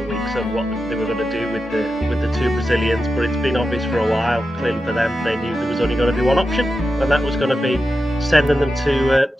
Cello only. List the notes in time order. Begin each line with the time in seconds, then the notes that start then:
0.11 B3
0.43 A3
0.75 D4
1.07 C#4
1.70 D4
2.35 F#4
2.66 E4
2.98 D4
3.63 C#4
3.93 B3
4.25 G#3
4.59 C#4
4.82 C#4
4.89 B3
5.53 D4
6.16 F#4
6.47 E4
6.80 D4
7.45 C#4
7.76 D4
8.38 B3
8.70 B3